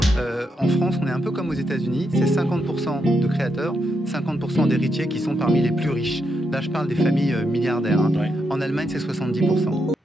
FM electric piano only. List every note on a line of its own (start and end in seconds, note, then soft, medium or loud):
0.61 1.70 C#3 medium
0.61 1.70 F3 medium
0.61 1.71 G#3 medium
0.61 1.71 C4 medium
0.61 1.71 F4 medium
2.13 2.94 C#3 medium
2.13 2.95 F3 medium
2.13 2.95 G#3 medium
2.13 2.95 C4 medium
2.13 2.22 G4 medium
2.22 2.99 G#4 medium
3.04 4.12 C#3 medium
3.04 4.13 F3 medium
3.04 4.13 G#3 medium
3.04 4.13 A#3 medium
3.04 4.14 F4 medium
4.55 5.37 C#3 medium
4.55 5.37 F3 medium
4.55 5.37 G#3 medium
4.55 5.38 A#3 medium
4.55 5.38 D#4 loud
5.46 6.55 D#3 medium
5.46 6.55 F#3 medium
5.46 6.55 A#3 medium
5.46 6.56 C#4 medium
5.46 6.56 F4 medium
6.98 7.79 D#3 medium
6.98 7.80 F#3 medium
6.98 7.80 A#3 medium
6.98 7.80 C#4 medium
6.98 7.81 F4 loud
7.89 8.97 D#3 medium
7.89 8.97 F#3 medium
7.89 8.98 G#3 medium
7.89 8.98 C#4 medium
7.89 7.98 F4 medium
7.98 9.02 F#4 medium
9.40 9.94 D#3 medium
9.40 9.94 F#3 medium
9.40 9.94 G#3 medium
9.40 9.72 C#4 medium
9.40 9.49 F4 medium
9.49 9.76 F#4 medium
9.72 9.88 C4 medium
9.72 9.88 G#4 medium
9.88 9.94 C#4 medium
9.88 9.94 A#4 medium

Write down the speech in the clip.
euh, en France, on est un peu comme aux États-Unis. C'est 50% de créateurs, 50% d'héritiers qui sont parmi les plus riches. Là, je parle des familles milliardaires. hein. En Allemagne, c'est 70%.